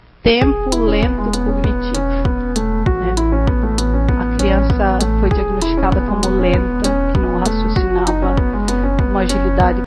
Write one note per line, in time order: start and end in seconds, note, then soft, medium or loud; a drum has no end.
0.41 2.83 E1 medium
0.41 0.66 G#4 medium
0.41 kick medium
0.72 0.85 E4 medium
0.72 closed hi-hat soft
0.87 1.00 C#4 medium
1.03 1.15 B3 medium
1.03 kick medium
1.18 1.30 G#3 medium
1.33 1.46 B3 medium
1.33 closed hi-hat medium
1.48 1.61 C#4 medium
1.64 1.89 B3 medium
1.64 kick medium
1.94 2.19 C#4 medium
1.94 closed hi-hat soft
2.25 2.50 B3 medium
2.25 kick medium
2.56 2.80 A3 medium
2.56 closed hi-hat soft
2.86 5.28 A1 medium
2.86 3.11 F#4 medium
2.86 kick medium
3.17 3.29 E4 medium
3.17 closed hi-hat medium
3.32 3.45 C#4 medium
3.47 3.60 B3 medium
3.47 kick loud
3.63 3.75 A3 medium
3.78 3.90 B3 medium
3.78 closed hi-hat medium
3.94 4.06 C#4 medium
4.09 4.33 B3 medium
4.09 kick medium
4.39 4.64 C#4 medium
4.39 closed hi-hat medium
4.70 4.95 B3 medium
4.70 kick loud
5.00 5.25 A3 medium
5.00 closed hi-hat medium
5.31 7.73 E1 medium
5.31 5.56 G#4 medium
5.31 kick loud
5.62 5.74 E4 medium
5.62 closed hi-hat medium
5.77 5.90 C#4 medium
5.92 6.05 B3 medium
5.92 kick loud
6.08 6.20 G#3 medium
6.23 6.36 B3 medium
6.23 closed hi-hat medium
6.39 6.51 C#4 medium
6.53 6.78 B3 medium
6.53 kick medium
6.84 7.09 C#4 medium
6.84 closed hi-hat medium
7.15 7.40 B3 medium
7.15 kick loud
7.46 7.70 A3 medium
7.46 closed hi-hat medium
7.76 9.84 F#1 medium
7.76 8.01 F#4 medium
7.76 kick medium
8.07 8.19 D#4 medium
8.07 closed hi-hat medium
8.22 8.35 C#4 medium
8.37 8.50 B3 medium
8.37 kick medium
8.53 8.65 G#3 medium
8.68 8.81 B3 medium
8.68 closed hi-hat soft
8.84 8.96 C#4 medium
8.99 9.24 B3 medium
8.99 kick medium
9.29 9.54 C#4 medium
9.29 closed hi-hat medium
9.60 9.84 B3 medium
9.60 kick loud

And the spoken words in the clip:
tempo lento cognitivo. Né? A criança foi diagnosticada como lenta, que não raciocinava com uma agilidade